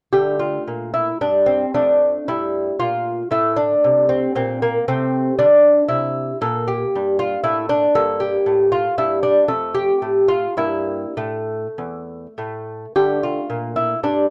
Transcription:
0.12 D3 A3 G4
0.39 F4
0.68 A#2
0.94 E4
1.21 G2 D4
1.46 C4
1.74 F2 A3 D4
2.28 G2 E4
2.80 A#2 F4
3.31 A2 A3 E4
3.56 D4
3.84 C3
4.09 C4
4.35 A#2 C4
4.62 A#3
4.88 C3 A3 C4
5.39 D3 D4
5.88 C3 E4
6.41 A#2 A#3 A4
6.68 G4
6.96 G2
7.19 F4
7.44 A2 E4
7.69 D4
7.95 G2 A#3 A4
8.20 G4
8.46 A2
8.72 F4
8.98 G2 E4
9.23 D4
9.48 F2 A3 A4
9.74 G4
10.02 A2
10.28 F4
10.57 G2 A#3 E4
11.17 A2 A3
11.78 E2
12.38 A2 A3
12.96 D3 A3 G4
13.23 F4
13.50 A#2
13.76 E4
14.03 G2 D4

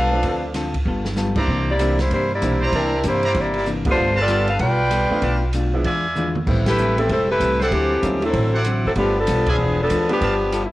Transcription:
Already playing: B1 G3 B3 D4 F4 A4 B4 F5
0.11 F3 A3 C4 D4 F4
0.23 D2 D3 C4 F4 A4, kick, ride
0.54 D3 C4 F4 A4, snare, hi-hat pedal, ride
0.74 kick, ride
0.85 G1 G3 B3 F4 A4
1.05 snare
1.16 G3 B3 F4 A4, snare, hi-hat pedal
1.36 C#2 G3 A#3 C4 D4 E4 C5 D5 A#5, kick, crash
1.48 C2 C3 E3 A#3 D4, kick
1.69 A#3 E4 G4 D5
1.79 C3 E3 G3 A#3 C4 D4 E4, hi-hat pedal, ride
1.99 A#3 E4 G4 C5, snare, ride
2.10 G2 C3 E3 A#3 D4 E4 G4 C5, kick, ride
2.34 A#3 E4 G4 D5
2.41 B1 C3 E3 G3 A#3 C4 D4 E4, hi-hat pedal, ride
2.60 A#3 E4 G4 C5 D5 A#5
2.72 C2 C3 E3 G3 A#3 D4 E4 A#4, kick, ride
3.03 G2 C3 E3 A#3 D4 E4 G4 C5, hi-hat pedal, ride
3.23 E4 C5 D5 A#5, ride
3.34 G1 C3 E3 A#3 D4, kick, ride
3.39 A#3 E4 G4 D5
3.54 ride
3.66 C3 E3 A#3 D4, hi-hat pedal
3.85 G3 A3 B3 D4 F4, kick, ride
3.90 A3 D4 F4 C5
3.96 G1 G3 B3 F4 A4
4.17 G4 A4 B4 D5 F5 A5
4.21 B3 F4
4.28 G3 B3 F4 A4, hi-hat pedal, ride
4.47 D4 A4 B4 F5, ride
4.59 B1 G3 B3 F4 A4 B4 D5 G5, kick, ride
4.90 G3 B3 F4 A4, hi-hat pedal, ride
5.10 F3 A3 B3 D4 F4, muted upright bass stroke
5.21 B1 B2 A3 D4 F4 B4 D5 A5, kick, ride
5.53 B2 A3 D4 F4, hi-hat pedal, ride
5.74 F3 G#3 B3 D4 E4
5.84 E2 E3 G#3 D4 F4 D5 E5 G#5, kick, ride
6.16 E3 G#3 D4 F4, hi-hat pedal, mid tom
6.35 mid tom
6.46 A1 A2 G3 A3 B3 C4 E4, kick, crash
6.66 A3 E4 G4 B4, snare, ride
6.78 A2 G3 C4 E4, hi-hat pedal
6.97 G3 A3 B3 C4 E4 A4, ride
7.09 E1 A2 G3 C4 E4 A4, kick, ride
7.30 A3 E4 G4 B4
7.40 C2 A2 G3 C4 E4, hi-hat pedal, ride
7.59 G3 C4 E4 A4 C5 D5 F#5, snare
7.71 D2 D3 E3 F#3 A3 C4 E4 G4, kick, ride
8.01 D#2 D3 F#3 G3 A#3 C4 C#4 D#4 E4 F4, hi-hat pedal, ride
8.21 F#3 A3 C4 D4 E4 A4, ride
8.33 A1 D3 F#3 C4 E4, kick, ride
8.53 E4 C5 D5 F#5
8.64 D3 F#3 C4 E4, hi-hat pedal, ride
8.85 G#1 F#3 C4 E4 A4
8.95 G1 F3 G3 A3 B3 D4 F4 G4 A4, kick, ride
9.18 F3 B3 D4 A4
9.27 B1 G3 B3 F4 A4, hi-hat pedal, ride
9.46 F3 B3 F4 G#4 D5 E5 G#5, kick, ride
9.51 D4
9.58 E1 E3 G#3 D4 F4
9.80 F3 B3 D4 A4
9.90 D2 E3 G#3 D4 F4, hi-hat pedal, ride
10.08 F3 G3 A3 B3 D4 G4, ride
10.21 G1 G3 B3 F4 G4 A4 B4 F5 A5, kick, ride
10.52 G3 B3 F4 A4, hi-hat pedal, ride
10.64 E4

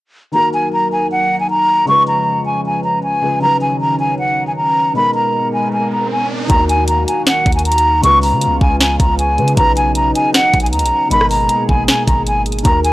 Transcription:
0.32 D#3 F#3 A#3 D#4 F#4 A#4 A#5
0.37 A#4
0.54 G#5
0.73 A#5
0.92 G#5
1.12 F#5
1.40 G#5
1.50 A#5
1.85 C#3 F3 G#3 C#4 F4 B4 C#6
1.91 B4
2.08 A#5
2.46 G#5
2.66 G#5
2.84 A#5
3.03 G#5
3.21 C#3 G#3 F4 B4
3.39 C#3 D#3 F#3 C#4 D#4 A#5
3.45 B4
3.62 G#5
3.81 A#5
4.00 G#5
4.19 F#5
4.47 G#5
4.56 A#5
4.93 B2 G#3 B3 D#4 A#4 B5, riser
4.99 A#4
5.15 A#5
5.53 G#5
5.73 G#5
5.92 A#5
6.12 G#5
6.47 D#2 D#3 A#3 F#4 A#5, kick, closed hi-hat
6.52 A#4
6.69 G#5, closed hi-hat
6.88 A#5, closed hi-hat
7.08 G#5, closed hi-hat
7.27 F#5, snare, closed hi-hat
7.46 D#2, kick, closed hi-hat
7.52 G#5, closed hi-hat
7.59 closed hi-hat
7.65 A#5, closed hi-hat
7.72 closed hi-hat
7.78 closed hi-hat
8.01 C#2 C#3 G#3 B3 F4 C#6, closed hi-hat
8.06 B4
8.23 A#5, open hi-hat
8.32 C#3
8.41 closed hi-hat
8.47 C#2
8.61 C#2 G#5, kick
8.81 G#5, snare, closed hi-hat
9.00 C#2 A#5, kick, closed hi-hat
9.19 G#5, closed hi-hat
9.37 C#3 G#3 F4 B4, closed hi-hat
9.48 closed hi-hat
9.55 B1 C#3 F#3 D#4 A#5, kick, closed hi-hat
9.60 B4
9.77 G#5, closed hi-hat
9.95 A#5, closed hi-hat
10.15 G#5, closed hi-hat
10.34 F#5, snare, closed hi-hat
10.53 B1, kick, closed hi-hat
10.60 G#5, closed hi-hat
10.66 closed hi-hat
10.72 D#2 A#5, closed hi-hat
10.79 B1, closed hi-hat
10.86 closed hi-hat
11.09 G#1 B2 G#3 A#3 D#4 G#4 B5, closed hi-hat
11.14 A#4
11.21 cross-stick
11.30 A#5, open hi-hat
11.49 closed hi-hat
11.69 G#1 G#5, kick
11.88 G#5, snare, closed hi-hat
12.07 G#1 A#5, kick, closed hi-hat
12.27 G#5, closed hi-hat
12.46 closed hi-hat
12.52 closed hi-hat
12.59 D#3, closed hi-hat
12.64 D#2 D#3 A#3 F#4 A#4 A#5, kick, closed hi-hat
12.84 G#5, closed hi-hat

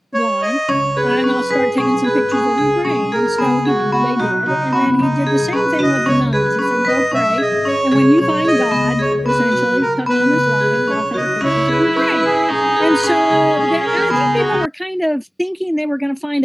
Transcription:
0.14 C#5
0.42 D#5
0.68 C#2 C#4 C#5
0.96 G#4 B4
1.09 F#2
1.24 C#4 B4
1.51 G#1 G#4 B4
1.78 B1 C#4 G#4
2.04 G#4 B4
2.18 G#1
2.32 C#4 G#4
2.58 C#2 G#4
2.85 B1 C#4 G#4
3.12 G#4 A#4
3.26 E2
3.38 C#2 B3 G#4
3.65 F#4 G#4
3.79 C#2
3.92 B3 F#4
4.19 B1 D#4 F#4
4.46 C#3 D#4
4.73 B3 F#4
4.86 F#1
4.99 C#3 D#4
5.27 G#4
5.40 B1
5.53 C#4 B4
5.79 F#1 F#4 D#5
6.06 C#2 C#4 C#5
6.33 G#4 B4
6.46 F#2
6.59 C#4 B4
6.85 G#1 B4 D#5
7.11 B1 C#4 E5
7.38 G#4 D#5
7.52 G#1
7.65 C#4 C#5
7.92 C#2 G#4 C#5
8.18 B1 C#4 C#5
8.45 G#4 D#5
8.58 E2
8.71 C#2 B3
8.99 G#4 C#5
9.12 C#2
9.26 B3 B4
9.52 B1 F#4
9.79 C#3 A#4
10.06 B3 B4
10.20 F#1
10.33 C#3
10.60 G#4
10.74 B1
10.88 C#4 C#5
11.14 F#1 F#4 D#5
11.41 C#2 C#4 E4 C#5
11.69 G#4 B4
11.82 F#2
11.97 C#4 B4
12.23 G#1 G#4 B4
12.49 B1 C#4 D#4 G#4
12.77 G#4 B4
12.90 G#1
13.03 C#4 G#4
13.30 C#2 G#4
13.57 B1 C#4 G#4
13.83 G#4 A#4
13.97 E2
14.10 C#2 B3 D#4 G#4
14.37 F#4 G#4
14.51 C#2

